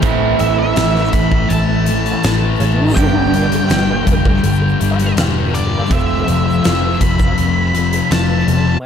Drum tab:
HH |x-x-x-x-x-xxx-x-|x-xxx-x-x-xxx-x-|x-x-x-x-x-xxx-x-|
SD |----oo------o---|----o-------o---|----o-------o---|
BD |o-----oo--------|o-----oo--------|o-----oo--------|